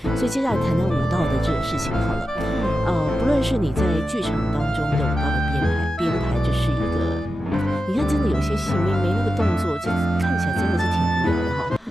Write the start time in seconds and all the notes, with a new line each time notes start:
0.04 A1 A2 E3 B3 C4 A4 B4
0.49 E1 E2 E3 A3 C4 A4
0.54 C5
0.90 D5
1.19 A1 A2 E3 B3 C4 A4
1.47 E5
1.68 G1
1.75 F#1
1.79 G1
1.85 G#1
1.91 A1 A2 F3 A3 C4 A4 F5
2.28 D5
2.35 A1 A2 F3 A3 C4
2.39 A4
2.63 C5
3.06 A1 A2 F3 A3 C4 A4
3.76 D2 D3 F3 A3 D4 A4 D5
4.21 A1 A2 F3 A3 D4 A4
4.25 E5
4.59 F5
4.90 D2 D3 F3 A3 D4
4.95 A4
5.16 G5
5.61 E2 E3 G#3 B3 G#4 G#5
5.98 E5
6.07 B1 B2 E3 G#3 B3
6.11 G#4
6.35 D5
6.79 E2 E3 G#3 B3 G#4
7.28 F1
7.34 E2
7.40 F2
7.46 F#2
7.51 G1 G2 D3 G3 C4 G4 C5
7.59 B4
7.66 C5
7.97 D2 D3 G3 C4 D5
8.01 G4
8.34 E5
8.66 G1 G2 D3 G3 C4
8.71 G4
8.93 F5
9.39 F2 F3 A3 D4 A4 E5
9.84 F2 F3 A3 D4 A4 F5
10.23 G5
10.54 F2 F3 A3 D4
10.58 A4
10.79 A5
11.24 E2 E3 G#3 B3 G#4 B4
11.70 B1 B2 E3 G#3 C5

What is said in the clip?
所以接下来谈谈舞蹈的这个事情好了。嗯呃，不论是你在剧场当中的舞蹈的编排编排，这是一个。你看，真的有些戏没没那个动作，这看起来真的是挺无聊的哈。